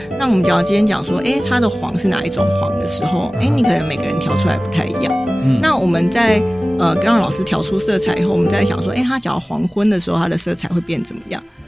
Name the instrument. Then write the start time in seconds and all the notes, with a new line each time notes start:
nylon-string guitar
Already playing: G2 D3 D4
0.11 B3 E5
0.44 D3 D5
0.78 C4
1.07 C4 D4 A4
1.39 G2 B4
1.73 B3
2.04 B3 D4
2.38 G2 D5
2.70 B3
3.02 D4 F#5
3.33 D3 E5
3.64 D4 F#5
3.80 E5
3.97 B3 D5
4.29 G2 C5
4.60 A3
4.94 C4 D5
5.10 F#5
5.27 G3 E5
5.61 C4
5.94 A3
6.27 F#2 A4
6.61 C4
6.96 C4 D4 D5
7.29 D3 C5
7.68 A3
8.06 A3 D4 A4
8.42 G2 B3 D4 G4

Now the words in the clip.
那我们讲今天讲说，哎，它的黄是哪一种黄的时候，哎，你可能每个人调出来不太一样。嗯，那我们在呃让老师调出色彩以后，我们在想说，哎，它讲黄昏的时候，它的色彩会变怎么样？